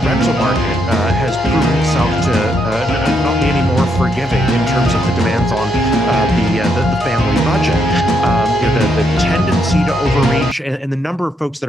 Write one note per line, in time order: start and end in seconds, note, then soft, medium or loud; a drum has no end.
0.00 0.19 C2 loud
0.00 0.20 C3 medium
0.00 0.20 C4 loud
0.00 0.18 F4 medium
0.00 0.18 G#4 medium
0.00 0.19 C5 medium
0.00 kick medium
0.00 crash medium
0.20 0.37 A#1 medium
0.20 0.37 A#2 medium
0.20 0.38 A#3 loud
0.20 0.54 F4 medium
0.20 0.54 G#4 medium
0.20 0.55 C5 medium
0.20 0.37 F5 loud
0.20 snare loud
0.20 crash medium
0.37 0.55 C2 medium
0.37 0.55 C3 medium
0.37 0.56 C4 loud
0.37 0.55 D#5 loud
0.37 snare medium
0.50 0.53 B4 medium
0.55 0.72 F1 loud
0.55 0.72 F2 medium
0.55 0.74 F3 loud
0.55 0.88 F4 medium
0.55 0.89 G#4 medium
0.55 0.90 C5 loud
0.55 0.90 C5 medium
0.55 kick loud
0.55 crash medium
0.74 0.90 F1 medium
0.74 0.88 F2 medium
0.74 crash medium
0.89 1.08 F1 medium
0.89 1.06 F2 medium
0.89 1.24 F4 medium
0.89 1.25 G#4 medium
0.89 1.09 A#4 medium
0.89 1.25 C5 medium
0.89 snare loud
0.89 clap loud
0.89 crash medium
1.10 1.27 G#4 loud
1.10 kick medium
1.10 crash medium
1.27 1.61 F4 medium
1.27 1.43 F4 loud
1.27 1.61 G#4 medium
1.27 1.62 C5 medium
1.27 crash medium
1.44 1.62 C2 loud
1.44 1.62 C3 loud
1.44 1.61 G#3 medium
1.44 1.63 C4 loud
1.44 1.62 F4 loud
1.44 kick medium
1.44 crash medium
1.62 1.96 D#2 medium
1.62 1.99 D#3 medium
1.62 1.99 D#4 medium
1.62 1.95 F4 medium
1.62 1.96 G#4 medium
1.62 1.97 C5 medium
1.62 snare loud
1.62 clap loud
1.62 crash medium
1.81 crash medium
1.88 1.99 D#5 loud
1.88 snare soft
1.96 2.16 F1 loud
1.96 2.16 F2 loud
1.96 2.17 F3 loud
1.96 2.31 F4 medium
1.96 2.32 G#4 medium
1.96 2.11 C5 medium
1.96 2.33 C5 medium
1.96 kick loud
1.96 crash medium
2.12 2.23 F5 loud
2.16 2.33 F1 medium
2.16 2.32 F2 medium
2.16 crash medium
2.25 2.35 D#5 medium
2.33 2.51 F1 medium
2.33 2.49 F2 medium
2.33 2.68 F4 medium
2.33 2.68 G#4 medium
2.33 2.68 A#4 medium
2.33 2.47 C5 medium
2.33 snare loud
2.33 clap medium
2.33 crash medium
2.45 2.58 F5 loud
2.53 kick medium
2.53 crash medium
2.57 2.69 D#5 medium
2.70 3.04 F4 medium
2.70 3.05 G#4 medium
2.70 3.05 A#4 medium
2.70 2.82 C5 loud
2.70 crash medium
2.82 2.94 F5 loud
2.88 3.05 C2 loud
2.88 3.06 C3 medium
2.88 3.06 C4 loud
2.88 2.93 E5 medium
2.88 kick medium
2.88 crash medium
2.96 3.65 F5 loud
3.06 3.39 D#2 medium
3.06 3.42 D#3 medium
3.06 3.42 D#4 loud
3.06 3.41 F4 medium
3.06 3.41 G#4 medium
3.06 3.41 C5 medium
3.06 snare loud
3.06 clap loud
3.06 crash medium
3.25 snare soft
3.25 crash medium
3.41 3.59 F1 loud
3.41 3.59 F2 loud
3.41 3.60 F3 loud
3.41 3.76 F4 medium
3.41 3.77 G#4 medium
3.41 kick loud
3.41 crash medium
3.46 3.77 C5 loud
3.59 3.77 F1 medium
3.59 3.75 F2 medium
3.59 crash medium
3.77 3.96 F1 medium
3.77 3.92 F2 medium
3.77 4.12 F4 medium
3.77 4.13 G#4 medium
3.77 4.12 C5 loud
3.77 snare loud
3.77 clap medium
3.77 crash medium
3.95 kick medium
3.95 crash medium
4.12 crash medium
4.17 4.49 F4 medium
4.17 4.49 G#4 medium
4.17 4.50 C5 medium
4.30 4.48 C2 loud
4.30 4.48 C3 medium
4.30 4.49 C4 loud
4.30 kick medium
4.30 crash medium
4.48 4.66 A#1 loud
4.48 4.67 A#2 medium
4.48 4.67 A#3 loud
4.48 4.84 F4 medium
4.48 4.84 G#4 medium
4.48 4.84 A#4 loud
4.48 snare loud
4.48 clap loud
4.48 crash medium
4.67 4.84 C2 loud
4.67 4.85 C3 loud
4.67 4.85 C4 medium
4.67 4.85 F5 loud
4.67 crash medium
4.76 snare soft
4.84 5.02 F1 loud
4.84 5.02 F2 medium
4.84 5.03 F3 loud
4.84 5.20 F4 medium
4.84 5.19 G#4 medium
4.84 5.20 C5 medium
4.84 5.03 D#5 loud
4.84 kick loud
4.84 crash medium
5.03 5.20 F1 medium
5.03 5.18 F2 medium
5.03 5.21 C5 medium
5.03 clap medium
5.03 crash medium
5.20 5.38 F1 medium
5.20 5.35 F2 medium
5.20 5.54 F4 medium
5.20 5.54 G#4 medium
5.20 5.38 A#4 medium
5.20 5.56 C5 medium
5.20 snare loud
5.20 clap medium
5.20 crash medium
5.38 5.55 G#4 medium
5.38 kick medium
5.38 crash medium
5.52 5.90 F4 medium
5.52 5.55 G4 medium
5.56 6.27 G#4 loud
5.56 5.91 G#4 medium
5.56 5.91 D#5 medium
5.56 crash medium
5.74 5.92 C2 medium
5.74 5.92 C3 loud
5.74 5.92 C4 loud
5.74 kick medium
5.74 crash medium
5.92 6.10 A#1 medium
5.92 6.10 A#2 medium
5.92 6.11 A#3 loud
5.92 6.26 F4 medium
5.92 6.26 G#4 medium
5.92 6.27 C5 medium
5.92 snare loud
5.92 clap loud
5.92 crash medium
6.10 6.28 C2 medium
6.10 6.28 C3 loud
6.10 6.29 C4 loud
6.10 snare medium
6.28 6.45 F1 loud
6.28 6.46 F2 medium
6.28 6.47 F3 loud
6.28 6.61 F4 medium
6.28 6.62 G#4 medium
6.28 6.62 C5 loud
6.28 kick loud
6.28 crash medium
6.46 6.63 F1 medium
6.46 6.62 F2 medium
6.46 crash medium
6.62 6.82 F1 medium
6.62 6.79 F2 medium
6.62 6.97 F4 medium
6.62 6.98 G#4 medium
6.62 6.99 C5 loud
6.62 snare loud
6.62 clap medium
6.62 crash medium
6.82 7.01 F5 medium
6.82 kick medium
6.82 crash medium
6.99 7.33 F4 medium
6.99 7.34 G#4 medium
6.99 7.34 C5 medium
6.99 7.18 D#5 loud
6.99 crash medium
7.18 7.35 C2 medium
7.18 7.36 C3 loud
7.18 7.37 C4 loud
7.18 7.37 C5 loud
7.18 kick medium
7.18 crash medium
7.34 7.70 D#2 loud
7.34 7.72 D#3 medium
7.34 7.73 D#4 medium
7.34 7.69 F4 medium
7.34 7.70 G#4 medium
7.34 7.70 C5 medium
7.34 snare loud
7.34 clap loud
7.34 crash medium
7.39 7.55 A#4 loud
7.54 7.71 G#4 medium
7.54 snare soft
7.54 crash medium
7.63 7.70 G4 medium
7.63 snare soft
7.72 7.90 F1 medium
7.72 7.90 F2 medium
7.72 7.90 F3 loud
7.72 8.05 F4 medium
7.72 8.77 G#4 loud
7.72 8.05 G#4 medium
7.72 8.07 C5 medium
7.72 kick loud
7.72 crash medium
7.90 8.07 F1 medium
7.90 8.05 F2 medium
7.90 crash medium
8.06 8.25 F1 medium
8.06 8.23 F2 medium
8.06 8.41 F4 medium
8.06 8.41 G#4 medium
8.06 8.42 C5 medium
8.06 snare loud
8.06 clap loud
8.06 crash medium
8.26 kick medium
8.26 crash medium
8.43 8.77 F4 medium
8.43 8.78 G#4 medium
8.43 8.78 C5 medium
8.43 crash medium
8.62 8.79 C2 loud
8.62 8.80 C3 loud
8.62 8.80 C4 loud
8.62 kick medium
8.62 crash medium
8.79 9.13 D#2 loud
8.79 9.16 D#3 loud
8.79 9.17 D#4 medium
8.79 9.14 F4 medium
8.79 9.14 G#4 medium
8.79 9.14 C5 loud
8.79 snare loud
8.79 clap loud
8.79 crash medium
8.99 snare soft
8.99 crash medium
9.09 snare soft
9.16 9.32 F1 loud
9.16 9.33 F2 loud
9.16 9.34 F3 loud
9.16 9.49 F4 medium
9.16 9.50 G#4 medium
9.16 9.50 D#5 medium
9.16 9.34 F5 loud
9.16 kick loud
9.16 crash medium
9.33 9.50 F1 medium
9.33 9.49 F2 medium
9.33 9.51 D#5 loud
9.33 crash medium
9.52 9.69 F1 medium
9.52 9.67 F2 medium
9.52 9.86 F4 medium
9.52 9.87 G#4 medium
9.52 9.69 A#4 medium
9.52 9.87 C5 medium
9.52 snare loud
9.52 clap medium
9.52 crash medium
9.65 9.68 E5 medium
9.70 9.88 F5 medium
9.70 kick medium
9.70 crash medium
9.88 10.23 F4 medium
9.88 10.23 G#4 medium
9.88 10.23 C5 medium
9.88 10.06 D#5 loud
9.88 crash medium
10.05 10.22 C2 loud
10.05 10.23 C3 loud
10.05 10.24 C4 loud
10.05 10.23 A#4 medium
10.05 kick medium
10.05 crash medium
10.22 10.40 A#1 loud
10.22 10.41 A#2 medium
10.22 10.42 A#3 loud
10.22 10.52 F4 medium
10.22 10.42 F5 loud
10.22 snare loud
10.22 clap loud
10.22 crash medium
10.27 10.52 G#4 medium
10.27 10.52 C5 medium
10.40 10.52 C2 medium
10.40 10.52 C3 medium
10.40 10.52 C4 loud
10.40 10.52 D#5 medium
10.40 snare soft
10.40 crash medium